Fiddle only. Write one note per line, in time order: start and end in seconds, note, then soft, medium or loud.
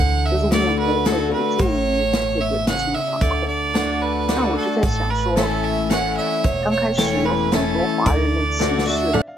0.00 0.27 F#5 loud
0.26 0.52 E5 medium
0.52 0.77 D5 medium
0.79 1.08 B4 medium
1.06 1.32 A4 medium
1.33 1.61 B4 medium
1.60 2.42 C#5 loud
2.41 2.68 E5 medium
2.68 2.96 F#5 loud
2.94 3.23 E5 medium
3.22 3.47 D5 medium
3.48 4.03 D5 loud
4.02 4.56 B4 medium
4.57 4.81 A4 medium
4.84 5.12 A4 medium
5.10 5.36 B4 medium
5.37 5.66 A4 medium
5.64 5.90 E5 medium
5.91 6.16 F#5 medium
6.17 6.45 E5 medium
6.44 6.71 C#5 loud
6.71 6.96 C#5 medium
6.99 7.27 C#5 loud
7.26 7.55 B4 medium
7.54 8.08 A4 medium
8.07 8.87 D5 medium
8.88 9.15 E5 medium
9.14 9.22 F#5 loud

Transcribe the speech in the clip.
遮住面部会有助于这个疫情的防控。那我就在想说，刚开始有很多华人的歧视